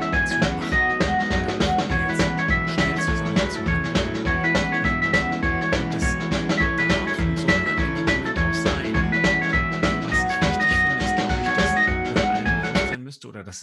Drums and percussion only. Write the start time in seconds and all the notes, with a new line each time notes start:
0.01 snare
0.12 kick, snare
0.30 snare
0.42 kick, snare, hi-hat pedal
0.60 snare
0.66 snare
0.71 kick, snare
0.89 snare
1.00 kick, snare, hi-hat pedal
1.19 snare
1.24 snare
1.30 kick, snare
1.48 snare
1.60 kick, snare, hi-hat pedal
1.78 snare
1.90 kick, snare
2.08 snare
2.19 kick, snare, hi-hat pedal
2.37 snare
2.48 kick, snare
2.67 snare
2.78 kick, snare, hi-hat pedal
2.95 snare
3.07 kick, snare
3.25 snare
3.36 kick, snare, hi-hat pedal
3.54 snare
3.65 kick, snare
3.84 snare
3.95 kick, snare, hi-hat pedal
4.14 snare
4.25 kick, snare
4.43 snare
4.55 kick, snare, hi-hat pedal
4.73 snare
4.84 kick, snare
5.02 snare
5.13 kick, snare, hi-hat pedal
5.31 snare
5.43 kick, snare
5.61 snare
5.72 kick, snare, hi-hat pedal
5.90 snare
6.02 kick, snare
6.20 snare
6.31 kick, snare, hi-hat pedal
6.49 snare
6.60 kick, snare
6.78 snare
6.89 kick, snare, hi-hat pedal
7.07 snare
7.13 snare
7.19 kick, snare
7.36 snare
7.48 kick, snare, hi-hat pedal
7.66 snare
7.78 kick, snare
7.96 snare
8.07 kick, snare, hi-hat pedal
8.25 snare
8.36 kick, snare
8.54 snare
8.65 kick, snare, hi-hat pedal
8.84 snare
8.95 kick, snare
9.13 snare
9.24 kick, snare, hi-hat pedal
9.42 snare
9.48 snare
9.53 kick, snare
9.71 snare
9.83 kick, snare, hi-hat pedal
10.01 snare
10.07 snare
10.12 kick, snare
10.31 snare
10.41 kick, snare, hi-hat pedal
10.59 snare
10.71 kick, snare
10.88 snare
11.00 kick, snare, hi-hat pedal
11.18 snare
11.29 kick, snare, crash
11.47 snare
11.58 kick, snare, hi-hat pedal
11.76 snare
11.82 snare
11.87 kick, snare
12.04 snare
12.16 kick, snare, hi-hat pedal
12.34 snare
12.46 kick, snare
12.63 snare
12.75 kick, snare, hi-hat pedal